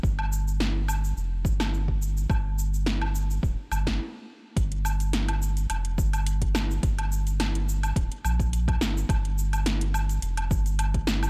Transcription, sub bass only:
X:1
M:4/4
L:1/8
Q:"Swing 16ths" 1/4=106
K:Gm
V:1 name="Sub bass" clef=bass
G,,,4 F,,, G,,,3 | G,,,4 D,,, G,,, z2 | G,,,4 F,,, G,,,3 | G,,,4 D,,, B,,,2 G,,, |
G,,,4 F,,, G,,,3 |]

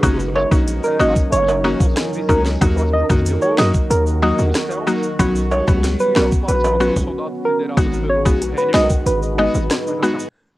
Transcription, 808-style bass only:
X:1
M:4/4
L:1/16
Q:1/4=93
K:Ebm
V:1 name="808-style bass" clef=bass
G,,,3 B,,,2 z A,,, z G,,,3 B,,, z2 D,,2 | E,,3 F,,2 z G,, z E,,3 E,, z4 | =B,,,3 ^C,,2 z B,,, z _B,,,3 =B,,, z4 | A,,,3 B,,,2 z C,, z A,,,3 A,,, z4 |]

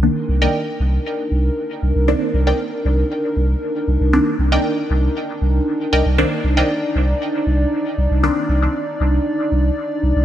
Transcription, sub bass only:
X:1
M:4/4
L:1/16
Q:1/4=117
K:Cphr
V:1 name="Sub bass" clef=bass
z2 C,, z3 C,, z3 C,, z3 C,, C,, | z2 C,, z3 C,, z3 C,, z3 C,, C,, | z2 C,, z3 C,, z3 C,, z3 C,, C,, | z2 C,, z3 C,, z3 C,, z3 C,, C,, |
z2 C,, z3 C,, z3 C,, z3 C,, C,, |]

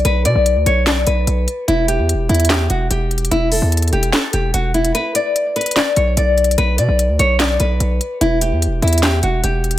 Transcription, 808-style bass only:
X:1
M:4/4
L:1/16
Q:1/4=147
K:Bm
V:1 name="808-style bass" clef=bass
B,,,2 B,, B,,,2 D,, B,,,4 B,,,2 B,,,2 z2 | E,,,3 E,,3/2 E,,,3/2 E,,4 E,,,2 E,,,4 | E,,,3 E,,3 E,,,2 z2 E,,,2 E,,,4 | z8 z2 B,,,2 B,,,4 |
B,,,2 B,, B,,,2 D,, B,,,4 B,,,2 B,,,2 z2 | E,,,3 E,,3/2 E,,,3/2 E,,4 E,,,2 E,,,4 |]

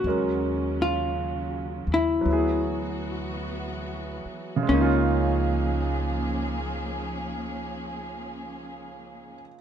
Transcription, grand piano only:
X:1
M:4/4
L:1/8
Q:"Swing" 1/4=48
K:Db
V:1 name="Grand piano"
[G,A,DB]4 [^F,=B,=EA]4 | [D,A,B,EF]8 |]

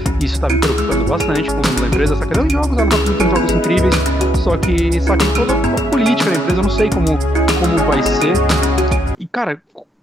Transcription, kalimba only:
X:1
M:4/4
L:1/16
Q:1/4=105
K:C#m
V:1 name="Kalimba"
C z2 E G G, E z G C3 C F3 | C z2 E G G, E B, G C3 C F3 | C z2 E G G, E B, G C3 C F3 | C z2 E G G, E B, G C3 C F3 |]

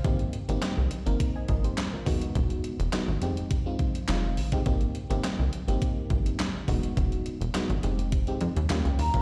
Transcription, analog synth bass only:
X:1
M:4/4
L:1/16
Q:1/4=104
K:Ab
V:1 name="Analog synth bass" clef=bass
A,,,2 z A,,, z C,, z A,,, z2 A,,,2 z2 =E,,,2 | =E,,,2 z E,,, z ^G,,, F,,,4 z2 F,,,2 =A,,,2 | A,,,2 z A,,, z C,, z A,,, z2 A,,,2 z2 =E,,,2 | =E,,,2 z E,,, z ^G,,, F,,,4 F,, _E,, E,, D,, E,, =A,,, |]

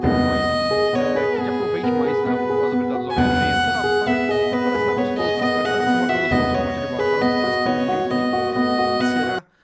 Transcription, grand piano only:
X:1
M:7/4
L:1/8
Q:1/4=134
K:G#m
V:1 name="Grand piano"
B,2 z G B, G B, G B, G B, G B, F | B,2 z G B, G B, G B, G B, G B, F | B,2 z G B, F B, F B, F B, F B, F |]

